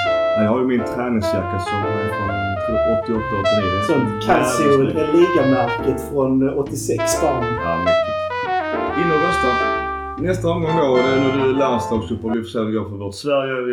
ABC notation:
X:1
M:4/4
L:1/8
Q:"Swing" 1/4=136
K:Dm
V:1 name="Trumpet section"
z8 | z8 | z8 | z8 |
z8 | z8 | [Fcea] [Aefc']2 [Gceb] [Fcea]2 z [Fceg] |]
V:2 name="Trumpet"
e2 z3 E F ^G | A c f _e =e A c e | d B A c d F A c | ^c B z4 z E |
F A c e _e =B (3_G _E F | G6 z2 | z8 |]
V:3 name="Upright piano"
[CDEFA] z2 [CDEFA] z4 | [CDEFA]4- [CDEFA] z3 | z8 | z2 [B,^CEGA] z4 z |
[CDEFA] z6 [B,DEGA] | z3 [A,^CEGA] z4 | z8 |]
V:4 name="Trombone section"
z8 | z8 | z8 | z8 |
z8 | z8 | [C,F,A,] [F,A,C]2 B, [C,F,A,]2 z [A,CG] |]
V:5 name="Upright bass" clef=bass
D,,2 E,,2 F,,2 G,,2 | A,,2 E,,2 D,, z (3C,, A,,, F,,, | B,,, z A,,,2 F,,,2 G,,,2 | A,,,2 D,,2 ^C,,2 A,,,2 |
D,,2 E,,2 _G,,2 F,,2 | (3E,, D,, B,,, D,,2 ^C,,2 A,,,2 | F,,,2 A,,,2 D,,2 E,,2 |]